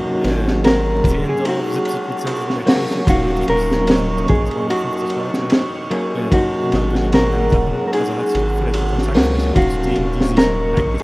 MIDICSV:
0, 0, Header, 1, 7, 480
1, 0, Start_track
1, 0, Tempo, 810811
1, 1819, Time_signature, 4, 2, 24, 8
1, 6524, End_track
2, 0, Start_track
2, 0, Title_t, "Analog synth pad"
2, 0, Program_c, 0, 89
2, 0, Note_on_c, 0, 68, 82
2, 0, Note_on_c, 0, 78, 74
2, 0, Note_on_c, 0, 85, 92
2, 1800, Note_off_c, 0, 78, 0
2, 1801, Note_off_c, 0, 68, 0
2, 1819, Note_on_c, 0, 54, 84
2, 1820, Note_on_c, 0, 75, 78
2, 3720, Note_off_c, 0, 54, 0
2, 3720, Note_off_c, 0, 75, 0
2, 3740, Note_on_c, 0, 68, 80
2, 3742, Note_on_c, 0, 78, 74
2, 5633, Note_off_c, 0, 85, 0
2, 5641, Note_off_c, 0, 68, 0
2, 5641, Note_off_c, 0, 78, 0
2, 5655, Note_on_c, 0, 85, 89
2, 5656, Note_on_c, 0, 54, 85
2, 5656, Note_on_c, 0, 75, 80
2, 6524, Note_off_c, 0, 54, 0
2, 6524, Note_off_c, 0, 75, 0
2, 6524, Note_off_c, 0, 85, 0
2, 6524, End_track
3, 0, Start_track
3, 0, Title_t, "Clean electric guitar"
3, 0, Program_c, 1, 27
3, 0, Note_on_c, 1, 66, 93
3, 381, Note_off_c, 1, 66, 0
3, 384, Note_on_c, 1, 70, 106
3, 728, Note_off_c, 1, 70, 0
3, 765, Note_on_c, 1, 68, 95
3, 870, Note_off_c, 1, 68, 0
3, 879, Note_on_c, 1, 66, 83
3, 1566, Note_off_c, 1, 66, 0
3, 1832, Note_on_c, 1, 66, 101
3, 2067, Note_off_c, 1, 66, 0
3, 2069, Note_on_c, 1, 70, 112
3, 2521, Note_off_c, 1, 70, 0
3, 2543, Note_on_c, 1, 68, 82
3, 2781, Note_off_c, 1, 68, 0
3, 2783, Note_on_c, 1, 66, 86
3, 3478, Note_off_c, 1, 66, 0
3, 3751, Note_on_c, 1, 66, 100
3, 4228, Note_off_c, 1, 66, 0
3, 4230, Note_on_c, 1, 70, 106
3, 4655, Note_off_c, 1, 70, 0
3, 4662, Note_on_c, 1, 70, 65
3, 4699, Note_off_c, 1, 70, 0
3, 4701, Note_on_c, 1, 68, 92
3, 5397, Note_off_c, 1, 68, 0
3, 5664, Note_on_c, 1, 66, 97
3, 6139, Note_off_c, 1, 66, 0
3, 6142, Note_on_c, 1, 70, 106
3, 6512, Note_off_c, 1, 70, 0
3, 6524, End_track
4, 0, Start_track
4, 0, Title_t, "Synth bell"
4, 0, Program_c, 2, 98
4, 0, Note_on_c, 2, 63, 83
4, 10, Control_c, 2, 64, 127
4, 127, Note_off_c, 2, 63, 0
4, 858, Note_on_c, 2, 63, 89
4, 1088, Note_off_c, 2, 63, 0
4, 1337, Note_on_c, 2, 66, 73
4, 1567, Note_off_c, 2, 66, 0
4, 1576, Note_on_c, 2, 70, 77
4, 1807, Note_off_c, 2, 70, 0
4, 1820, Note_on_c, 2, 63, 85
4, 1826, Control_c, 2, 64, 0
4, 1931, Control_c, 2, 64, 127
4, 2049, Note_off_c, 2, 63, 0
4, 2783, Note_on_c, 2, 63, 89
4, 3010, Note_off_c, 2, 63, 0
4, 3260, Note_on_c, 2, 66, 72
4, 3489, Note_off_c, 2, 66, 0
4, 3498, Note_on_c, 2, 70, 83
4, 3728, Note_off_c, 2, 70, 0
4, 3736, Note_on_c, 2, 63, 81
4, 3746, Control_c, 2, 64, 0
4, 3836, Control_c, 2, 64, 127
4, 3967, Note_off_c, 2, 63, 0
4, 4697, Note_on_c, 2, 63, 87
4, 4927, Note_off_c, 2, 63, 0
4, 5178, Note_on_c, 2, 66, 74
4, 5407, Note_off_c, 2, 66, 0
4, 5415, Note_on_c, 2, 70, 78
4, 5646, Note_off_c, 2, 70, 0
4, 5655, Note_on_c, 2, 63, 85
4, 5668, Control_c, 2, 64, 0
4, 5774, Control_c, 2, 64, 127
4, 5886, Note_off_c, 2, 63, 0
4, 6524, End_track
5, 0, Start_track
5, 0, Title_t, "Clean electric guitar"
5, 0, Program_c, 3, 27
5, 0, Note_on_c, 3, 54, 77
5, 0, Note_on_c, 3, 58, 73
5, 0, Note_on_c, 3, 61, 70
5, 0, Note_on_c, 3, 63, 81
5, 1548, Note_off_c, 3, 54, 0
5, 1552, Note_off_c, 3, 58, 0
5, 1557, Note_off_c, 3, 61, 0
5, 1561, Note_off_c, 3, 63, 0
5, 1576, Note_on_c, 3, 54, 78
5, 1582, Note_on_c, 3, 58, 73
5, 1587, Note_on_c, 3, 61, 74
5, 1593, Note_on_c, 3, 66, 96
5, 1791, Note_off_c, 3, 54, 0
5, 1794, Note_off_c, 3, 58, 0
5, 1797, Note_off_c, 3, 61, 0
5, 1800, Note_off_c, 3, 66, 0
5, 1806, Note_on_c, 3, 54, 78
5, 1818, Note_on_c, 3, 58, 68
5, 1826, Note_on_c, 3, 61, 69
5, 1836, Note_on_c, 3, 77, 82
5, 3466, Note_off_c, 3, 54, 0
5, 3472, Note_off_c, 3, 58, 0
5, 3476, Note_off_c, 3, 61, 0
5, 3481, Note_off_c, 3, 77, 0
5, 3496, Note_on_c, 3, 54, 87
5, 3501, Note_on_c, 3, 58, 75
5, 3505, Note_on_c, 3, 61, 77
5, 3511, Note_on_c, 3, 68, 90
5, 3711, Note_off_c, 3, 54, 0
5, 3714, Note_off_c, 3, 58, 0
5, 3716, Note_off_c, 3, 61, 0
5, 3719, Note_off_c, 3, 68, 0
5, 3731, Note_on_c, 3, 54, 73
5, 3738, Note_on_c, 3, 58, 66
5, 3749, Note_on_c, 3, 61, 70
5, 3759, Note_on_c, 3, 63, 84
5, 5389, Note_off_c, 3, 54, 0
5, 5393, Note_off_c, 3, 58, 0
5, 5398, Note_off_c, 3, 61, 0
5, 5403, Note_off_c, 3, 63, 0
5, 5415, Note_on_c, 3, 54, 77
5, 5419, Note_on_c, 3, 58, 74
5, 5424, Note_on_c, 3, 61, 73
5, 5429, Note_on_c, 3, 66, 92
5, 5631, Note_off_c, 3, 54, 0
5, 5633, Note_off_c, 3, 58, 0
5, 5635, Note_off_c, 3, 61, 0
5, 5638, Note_off_c, 3, 66, 0
5, 5643, Note_on_c, 3, 54, 75
5, 5655, Note_on_c, 3, 58, 71
5, 5664, Note_on_c, 3, 61, 69
5, 5671, Note_on_c, 3, 77, 80
5, 6524, Note_off_c, 3, 54, 0
5, 6524, Note_off_c, 3, 58, 0
5, 6524, Note_off_c, 3, 61, 0
5, 6524, Note_off_c, 3, 77, 0
5, 6524, End_track
6, 0, Start_track
6, 0, Title_t, "Analog synth bass"
6, 0, Program_c, 4, 38
6, 144, Note_on_c, 4, 32, 98
6, 601, Note_off_c, 4, 32, 0
6, 621, Note_on_c, 4, 27, 93
6, 735, Note_off_c, 4, 27, 0
6, 1821, Note_on_c, 4, 27, 95
6, 2034, Note_off_c, 4, 27, 0
6, 2062, Note_on_c, 4, 27, 105
6, 2520, Note_off_c, 4, 27, 0
6, 2545, Note_on_c, 4, 34, 90
6, 2657, Note_off_c, 4, 34, 0
6, 3984, Note_on_c, 4, 32, 102
6, 4441, Note_off_c, 4, 32, 0
6, 4455, Note_on_c, 4, 27, 87
6, 4572, Note_off_c, 4, 27, 0
6, 4942, Note_on_c, 4, 32, 101
6, 5424, Note_on_c, 4, 37, 95
6, 5433, Note_off_c, 4, 32, 0
6, 5635, Note_off_c, 4, 37, 0
6, 5661, Note_on_c, 4, 27, 89
6, 5874, Note_off_c, 4, 27, 0
6, 5905, Note_on_c, 4, 27, 104
6, 6361, Note_off_c, 4, 27, 0
6, 6378, Note_on_c, 4, 34, 89
6, 6493, Note_off_c, 4, 34, 0
6, 6524, End_track
7, 0, Start_track
7, 0, Title_t, "Drums"
7, 144, Note_on_c, 9, 51, 67
7, 159, Note_on_c, 9, 38, 43
7, 203, Note_off_c, 9, 51, 0
7, 218, Note_off_c, 9, 38, 0
7, 282, Note_on_c, 9, 38, 49
7, 341, Note_off_c, 9, 38, 0
7, 380, Note_on_c, 9, 51, 85
7, 391, Note_on_c, 9, 38, 114
7, 439, Note_off_c, 9, 51, 0
7, 451, Note_off_c, 9, 38, 0
7, 616, Note_on_c, 9, 36, 91
7, 619, Note_on_c, 9, 51, 72
7, 676, Note_off_c, 9, 36, 0
7, 678, Note_off_c, 9, 51, 0
7, 858, Note_on_c, 9, 51, 93
7, 918, Note_off_c, 9, 51, 0
7, 1096, Note_on_c, 9, 51, 65
7, 1155, Note_off_c, 9, 51, 0
7, 1343, Note_on_c, 9, 51, 94
7, 1402, Note_off_c, 9, 51, 0
7, 1479, Note_on_c, 9, 38, 41
7, 1538, Note_off_c, 9, 38, 0
7, 1580, Note_on_c, 9, 46, 87
7, 1588, Note_on_c, 9, 38, 118
7, 1639, Note_off_c, 9, 46, 0
7, 1647, Note_off_c, 9, 38, 0
7, 1721, Note_on_c, 9, 38, 38
7, 1780, Note_off_c, 9, 38, 0
7, 1818, Note_on_c, 9, 36, 119
7, 1822, Note_on_c, 9, 51, 100
7, 1877, Note_off_c, 9, 36, 0
7, 1881, Note_off_c, 9, 51, 0
7, 2059, Note_on_c, 9, 51, 65
7, 2118, Note_off_c, 9, 51, 0
7, 2198, Note_on_c, 9, 38, 52
7, 2257, Note_off_c, 9, 38, 0
7, 2292, Note_on_c, 9, 51, 93
7, 2308, Note_on_c, 9, 38, 104
7, 2352, Note_off_c, 9, 51, 0
7, 2367, Note_off_c, 9, 38, 0
7, 2534, Note_on_c, 9, 51, 64
7, 2543, Note_on_c, 9, 36, 83
7, 2593, Note_off_c, 9, 51, 0
7, 2602, Note_off_c, 9, 36, 0
7, 2669, Note_on_c, 9, 51, 47
7, 2729, Note_off_c, 9, 51, 0
7, 2783, Note_on_c, 9, 51, 91
7, 2842, Note_off_c, 9, 51, 0
7, 3018, Note_on_c, 9, 51, 60
7, 3077, Note_off_c, 9, 51, 0
7, 3159, Note_on_c, 9, 38, 40
7, 3219, Note_off_c, 9, 38, 0
7, 3254, Note_on_c, 9, 51, 90
7, 3269, Note_on_c, 9, 38, 106
7, 3313, Note_off_c, 9, 51, 0
7, 3328, Note_off_c, 9, 38, 0
7, 3499, Note_on_c, 9, 51, 69
7, 3558, Note_off_c, 9, 51, 0
7, 3739, Note_on_c, 9, 36, 109
7, 3741, Note_on_c, 9, 51, 98
7, 3798, Note_off_c, 9, 36, 0
7, 3800, Note_off_c, 9, 51, 0
7, 3978, Note_on_c, 9, 51, 70
7, 3988, Note_on_c, 9, 38, 38
7, 4037, Note_off_c, 9, 51, 0
7, 4047, Note_off_c, 9, 38, 0
7, 4115, Note_on_c, 9, 38, 44
7, 4175, Note_off_c, 9, 38, 0
7, 4217, Note_on_c, 9, 51, 90
7, 4226, Note_on_c, 9, 38, 112
7, 4277, Note_off_c, 9, 51, 0
7, 4285, Note_off_c, 9, 38, 0
7, 4453, Note_on_c, 9, 36, 88
7, 4454, Note_on_c, 9, 51, 63
7, 4512, Note_off_c, 9, 36, 0
7, 4513, Note_off_c, 9, 51, 0
7, 4694, Note_on_c, 9, 51, 81
7, 4753, Note_off_c, 9, 51, 0
7, 4941, Note_on_c, 9, 51, 69
7, 5000, Note_off_c, 9, 51, 0
7, 5171, Note_on_c, 9, 51, 99
7, 5231, Note_off_c, 9, 51, 0
7, 5317, Note_on_c, 9, 38, 43
7, 5376, Note_off_c, 9, 38, 0
7, 5413, Note_on_c, 9, 46, 80
7, 5427, Note_on_c, 9, 38, 108
7, 5472, Note_off_c, 9, 46, 0
7, 5487, Note_off_c, 9, 38, 0
7, 5554, Note_on_c, 9, 38, 40
7, 5613, Note_off_c, 9, 38, 0
7, 5658, Note_on_c, 9, 51, 90
7, 5659, Note_on_c, 9, 36, 114
7, 5717, Note_off_c, 9, 51, 0
7, 5718, Note_off_c, 9, 36, 0
7, 5894, Note_on_c, 9, 51, 59
7, 5953, Note_off_c, 9, 51, 0
7, 6042, Note_on_c, 9, 38, 63
7, 6101, Note_off_c, 9, 38, 0
7, 6137, Note_on_c, 9, 51, 77
7, 6143, Note_on_c, 9, 38, 121
7, 6196, Note_off_c, 9, 51, 0
7, 6202, Note_off_c, 9, 38, 0
7, 6375, Note_on_c, 9, 51, 63
7, 6377, Note_on_c, 9, 36, 78
7, 6434, Note_off_c, 9, 51, 0
7, 6436, Note_off_c, 9, 36, 0
7, 6524, End_track
0, 0, End_of_file